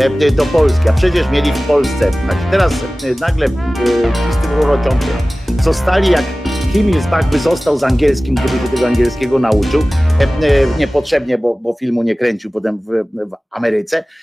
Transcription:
0.00 0.26 G2 loud
0.00 0.25 D4 medium
0.00 0.25 D#4 medium
0.00 0.25 G4 medium
0.00 0.25 A#4 loud
0.00 closed hi-hat soft
0.29 kick loud
0.29 closed hi-hat medium
0.39 0.59 D4 medium
0.39 0.59 D#4 medium
0.39 0.59 G4 medium
0.39 0.59 C5 medium
0.39 snare loud
0.39 closed hi-hat medium
0.58 0.96 D#2 medium
0.58 kick medium
0.58 closed hi-hat soft
0.69 tambourine medium
0.87 cross-stick medium
0.87 closed hi-hat medium
0.97 1.53 C2 loud
0.97 kick loud
0.97 closed hi-hat medium
1.16 closed hi-hat soft
1.44 1.81 D4 medium
1.44 1.81 D#4 medium
1.44 1.81 G4 medium
1.44 1.81 A#4 medium
1.44 closed hi-hat medium
1.55 snare loud
1.55 closed hi-hat medium
1.83 2.28 C2 loud
1.83 2.55 D4 medium
1.83 2.55 D#4 medium
1.83 2.55 G4 medium
1.83 2.55 A#4 loud
1.83 1.96 A#4 medium
1.83 tambourine medium
2.02 2.09 A#4 medium
2.02 kick medium
2.02 closed hi-hat medium
2.13 2.39 G4 loud
2.13 closed hi-hat medium
2.31 2.57 F2 loud
2.31 closed hi-hat soft
2.41 2.53 F4 medium
2.59 2.69 D4 medium
2.59 2.69 D#4 medium
2.59 2.66 F4 medium
2.59 2.69 G4 medium
2.59 2.69 A4 medium
2.59 kick loud
2.59 closed hi-hat soft
2.70 2.90 D4 medium
2.70 2.90 D#4 medium
2.70 2.90 G4 medium
2.70 2.90 A#4 medium
2.70 snare loud
2.70 closed hi-hat medium
2.99 tambourine medium
3.18 closed hi-hat medium
3.28 kick loud
3.28 closed hi-hat medium
3.46 3.72 C2 loud
3.46 closed hi-hat soft
3.57 3.71 F4 loud
3.75 4.12 D4 medium
3.75 4.12 D#4 medium
3.75 4.00 G4 loud
3.75 4.12 G4 medium
3.75 4.12 A#4 medium
3.75 closed hi-hat soft
3.86 snare loud
3.86 closed hi-hat medium
4.04 4.88 A#1 loud
4.14 4.86 D4 medium
4.14 4.86 D#4 medium
4.14 4.97 F4 medium
4.14 4.86 G4 medium
4.14 4.86 A#4 loud
4.14 cross-stick soft
4.14 tambourine medium
4.33 kick medium
4.33 closed hi-hat medium
4.44 cross-stick soft
4.44 closed hi-hat medium
4.62 closed hi-hat soft
4.90 5.16 A#1 loud
4.90 4.99 D4 medium
4.90 5.00 D#4 medium
4.90 4.99 G4 medium
4.90 4.99 A4 medium
4.90 kick loud
4.90 closed hi-hat medium
5.01 5.21 D4 medium
5.01 5.21 D#4 medium
5.01 5.21 G4 medium
5.01 5.21 A#4 medium
5.01 snare loud
5.01 closed hi-hat medium
5.19 kick medium
5.19 closed hi-hat soft
5.30 tambourine medium
5.48 5.57 A#1 loud
5.48 cross-stick medium
5.48 closed hi-hat medium
5.59 6.15 C2 loud
5.59 kick loud
5.59 closed hi-hat medium
5.77 closed hi-hat soft
6.05 6.43 D4 medium
6.05 6.43 D#4 medium
6.05 6.43 G4 medium
6.05 6.43 A#4 loud
6.05 closed hi-hat medium
6.17 snare loud
6.17 closed hi-hat medium
6.45 6.90 C2 loud
6.45 7.17 D4 medium
6.45 7.17 D#4 medium
6.45 7.17 G4 medium
6.45 7.17 A#4 loud
6.45 tambourine soft
6.49 tambourine soft
6.52 tambourine soft
6.55 tambourine soft
6.61 kick medium
6.61 closed hi-hat soft
6.61 tambourine medium
6.75 closed hi-hat medium
6.92 7.18 F2 loud
6.92 closed hi-hat soft
7.21 7.30 D4 medium
7.21 7.30 D#4 medium
7.21 7.30 G4 medium
7.21 7.30 A4 medium
7.21 kick loud
7.21 closed hi-hat medium
7.32 7.51 D4 medium
7.32 7.51 D#4 medium
7.32 7.51 G4 medium
7.32 7.51 A#4 medium
7.32 snare loud
7.32 closed hi-hat medium
7.51 closed hi-hat soft
7.61 tambourine medium
7.79 closed hi-hat medium
7.90 kick loud
7.90 closed hi-hat medium
8.08 8.34 C2 loud
8.08 closed hi-hat soft
8.36 8.46 C2 loud
8.36 8.74 D4 medium
8.36 8.74 D#4 medium
8.36 8.74 G4 medium
8.36 8.74 A#4 medium
8.36 closed hi-hat medium
8.47 8.63 C2 loud
8.47 snare loud
8.47 closed hi-hat medium
8.66 closed hi-hat soft
8.76 9.48 D4 medium
8.76 9.48 D#4 medium
8.76 9.48 G4 medium
8.76 9.48 A#4 loud
8.76 cross-stick soft
8.76 tambourine medium
8.94 kick medium
8.94 closed hi-hat medium
9.05 cross-stick soft
9.05 closed hi-hat medium
9.23 closed hi-hat soft
9.52 9.90 C2 loud
9.52 kick loud
9.52 closed hi-hat medium
9.62 9.82 D4 medium
9.62 9.82 D#4 medium
9.62 9.82 G4 medium
9.62 9.82 C5 medium
9.62 snare loud
9.62 closed hi-hat medium
9.81 kick medium
9.81 closed hi-hat soft
9.91 10.19 D#2 loud
9.91 tambourine medium
10.10 cross-stick medium
10.10 closed hi-hat medium
10.20 10.39 D4 medium
10.20 10.39 D#4 medium
10.20 10.39 G4 medium
10.20 10.39 A#4 medium
10.20 kick loud
10.20 snare medium
10.49 10.76 C2 loud
10.49 10.72 D4 medium
10.49 10.72 D#4 medium
10.49 10.72 G4 medium
10.49 10.72 A#4 medium
10.49 kick loud
10.49 crash medium

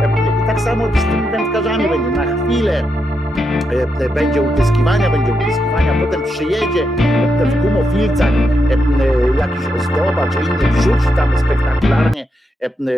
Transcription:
0.00 0.90 A1 medium
0.00 2.10 A3 medium
0.00 2.10 D4 medium
0.00 2.09 F4 medium
0.00 0.14 G4 medium
0.17 0.54 A4 medium
0.57 0.95 G#4 medium
0.93 2.11 D2 medium
0.93 1.19 D3 medium
0.93 1.19 F3 medium
0.93 1.19 A3 medium
0.93 1.19 D4 medium
0.93 1.35 G4 medium
1.38 1.76 F4 medium
1.80 2.56 F4 medium
2.12 3.32 D2 loud
2.12 6.94 A3 medium
2.12 6.95 D4 medium
2.12 6.94 F4 medium
3.35 4.53 D2 medium
3.35 3.62 D3 medium
3.35 3.61 F3 medium
3.35 3.61 A3 medium
3.35 3.61 D4 medium
4.20 4.58 D4 medium
4.57 5.74 A1 medium
4.57 4.98 F4 medium
5.00 5.38 G4 medium
5.41 6.57 A4 medium
5.78 6.95 D2 medium
5.78 6.04 D3 medium
5.78 6.04 F3 medium
5.78 6.04 A3 medium
5.78 6.03 D4 medium
6.62 6.99 F4 medium
6.97 8.15 A#1 loud
6.97 7.23 A#2 medium
6.97 7.24 F3 medium
6.97 7.24 A3 medium
6.97 11.79 C4 medium
6.97 11.78 D4 medium
6.97 7.24 D4 medium
6.97 11.79 F4 medium
6.97 11.79 A4 medium
7.04 7.41 D4 medium
7.45 9.00 D4 medium
8.18 9.36 A#1 medium
8.18 8.45 F3 medium
8.18 8.45 A3 medium
8.18 8.45 D4 medium
8.22 8.46 A#2 medium
9.39 10.57 F2 medium
10.61 11.79 A#1 medium
10.61 10.87 D4 medium
10.65 10.88 A#2 medium
10.65 10.88 F3 medium
10.65 10.88 A3 medium
11.82 12.13 A1 loud
11.82 12.07 A2 medium
11.82 12.08 G3 medium
11.82 12.13 A#3 medium
11.82 12.08 A#3 medium
11.82 12.13 C#4 medium
11.82 12.08 C#4 medium
11.82 12.13 E4 medium
11.82 12.13 G4 medium

